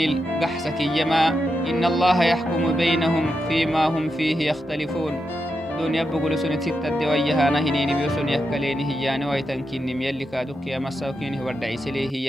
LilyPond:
<<
  \new Staff \with { instrumentName = "Violin" } { \time 3/4 \key f \major \tempo 4 = 150 c''8 e''8 f''8 e''8 d''4 | des''8 c''8 bes'8 c''8 bes'4 | c''4 f''8 e''8 d''4 | d''4 c''4. r8 |
c''8 e''8 f''8 e''8 d''8 bes'8 | des''4. c''8 bes'8 des''8 | c''8 d''8 e''8 f''8 d''8 bes'8 | a'2 r4 |
c''4. e''8 f''4 | g''4. f''8 d''4 | }
  \new Staff \with { instrumentName = "Grand piano" } { \time 3/4 \key f \major f,8 <a f''>8 <f' f''>8 <a f''>8 <f' f''>8 <a f''>8 | f,8 <bes f''>8 <f' f''>8 <bes f''>8 <f' f''>8 <bes f''>8 | f,8 <a f''>8 <f' f''>8 <a f''>8 bes,,8 <bes f''>8 | c,8 <g c''>8 <e' c''>8 <g c''>8 <e' c''>8 <g c''>8 |
f,8 <a c''>8 <f' c''>8 <a c''>8 <f' c''>8 <a c''>8 | f,8 <bes bes'>8 <f' bes'>8 <bes bes'>8 <f' bes'>8 <bes bes'>8 | f,8 <c' a'>8 <f' a'>8 <c' a'>8 bes,,8 <bes g'>8 | c,8 <a f'>8 <c' f'>8 <a f'>8 c,8 <g e'>8 |
f,8 c8 a8 c'8 f,8 c8 | d,8 a,8 a8 d'8 d,8 a,8 | }
  \new Staff \with { instrumentName = "Cello" } { \time 3/4 \key f \major c'8 e'8 f'8 e'8 d'4 | des'8 c'8 bes8 c'8 bes4 | c'4 f'8 e'8 d'4 | d'4 c'4. r8 |
c'8 e'8 f'8 e'8 d'8 bes8 | des'4. c'8 bes8 des'8 | c'8 d'8 e'8 f'8 d'8 bes8 | a2 r4 |
c4. e8 f4 | g4. f8 d4 | }
>>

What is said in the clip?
القحسكيما إن الله يحكم بينهم فيما هم فيه يختلفون الدنيا بقول سنة ستة دويها نهنين ميوسن يكلين هي نويتن كنم يلي كادوك يا مساوكين هو الدعيس ليه